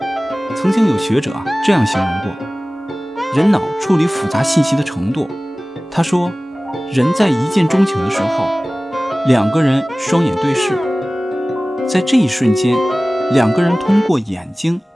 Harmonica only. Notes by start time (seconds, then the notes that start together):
0.02 G5
0.18 E5
0.34 C5
0.50 C5
0.66 A4
1.47 A5
1.94 C5 E5 G5
3.17 C5
3.37 E4 F#4 A4
3.84 G4
4.32 E4
7.02 C5
7.20 E4 F#4 A4
7.69 C4 E4 G4
8.15 B3 C#4 E4
8.93 C5
9.13 E5
9.89 C5
10.08 A4
10.36 A4
12.73 C5
12.93 E5
13.69 C5
13.88 A4